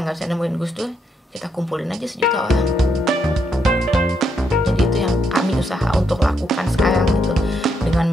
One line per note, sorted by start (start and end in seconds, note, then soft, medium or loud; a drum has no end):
0.22 closed hi-hat medium
0.79 closed hi-hat medium
1.36 closed hi-hat medium
1.93 closed hi-hat medium
2.23 3.10 A#4 medium
2.49 2.72 C2 loud
2.49 4.74 F3 medium
2.49 4.75 D4 medium
2.49 4.75 D#4 medium
2.49 4.75 A#4 medium
2.49 kick loud
2.49 closed hi-hat medium
2.67 closed hi-hat medium
2.79 3.01 C2 medium
2.79 kick medium
2.79 closed hi-hat medium
2.95 closed hi-hat soft
3.08 3.61 D5 loud
3.08 snare loud
3.08 clap medium
3.24 3.33 D#2 medium
3.24 closed hi-hat medium
3.36 kick medium
3.36 closed hi-hat medium
3.52 3.62 C2 medium
3.52 closed hi-hat medium
3.65 3.87 A#1 loud
3.65 3.86 C5 loud
3.65 kick medium
3.65 closed hi-hat medium
3.81 closed hi-hat medium
3.88 3.93 D5 medium
3.93 4.15 F2 medium
3.93 4.53 C5 medium
3.93 kick medium
3.93 closed hi-hat medium
4.09 closed hi-hat soft
4.22 snare loud
4.22 clap medium
4.38 4.47 C2 loud
4.38 closed hi-hat medium
4.50 4.62 G#1 medium
4.50 5.61 A#4 medium
4.50 closed hi-hat medium
4.66 4.76 A1 medium
4.66 closed hi-hat medium
4.79 5.01 A#1 loud
4.79 6.75 G#3 medium
4.79 6.75 D4 medium
4.79 6.75 F4 medium
4.79 6.75 A#4 medium
4.79 kick loud
4.79 closed hi-hat medium
4.95 closed hi-hat medium
5.08 5.29 A#1 medium
5.08 closed hi-hat medium
5.24 closed hi-hat soft
5.36 snare loud
5.36 clap medium
5.52 5.62 C2 medium
5.52 closed hi-hat medium
5.65 closed hi-hat medium
5.81 5.90 A#1 medium
5.81 closed hi-hat medium
5.93 6.15 G#1 medium
5.93 kick medium
5.93 closed hi-hat medium
6.09 closed hi-hat medium
6.22 6.44 D2 medium
6.22 kick medium
6.22 closed hi-hat medium
6.37 closed hi-hat soft
6.50 snare loud
6.50 clap medium
6.66 6.76 A#1 medium
6.66 closed hi-hat soft
6.78 6.91 G#1 loud
6.78 8.07 G#3 medium
6.78 8.07 C4 medium
6.78 8.07 G4 medium
6.78 8.07 A#4 medium
6.78 kick medium
6.78 closed hi-hat medium
6.95 7.05 G1 medium
6.95 closed hi-hat medium
7.07 7.29 G#1 loud
7.07 kick loud
7.07 closed hi-hat medium
7.24 closed hi-hat medium
7.36 7.58 G#1 medium
7.36 kick medium
7.36 closed hi-hat medium
7.52 closed hi-hat soft
7.65 snare loud
7.65 clap loud
7.81 7.90 A#1 medium
7.81 closed hi-hat medium
7.93 kick medium
7.93 closed hi-hat medium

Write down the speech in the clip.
nggak bisa nemuin Gus Dur, kita kumpulin aja sejuta orang. Jadi itu yang kami usaha untuk lakukan sekarang gitu. Dengan